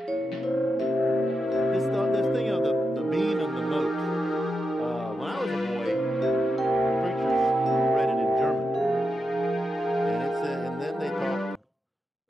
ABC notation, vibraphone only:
X:1
M:4/4
L:1/8
Q:"Swing 16ths" 1/4=83
K:Cphr
V:1 name="Vibraphone"
[=Ed] [Ec] [G=e]2 [Ge]2 [Ec]2 | [EB]3 z4 z | [=Ec] [G=e] [Bg]2 [Bg] [Ge]2 [Ge] | [Af]6- [Af] z |]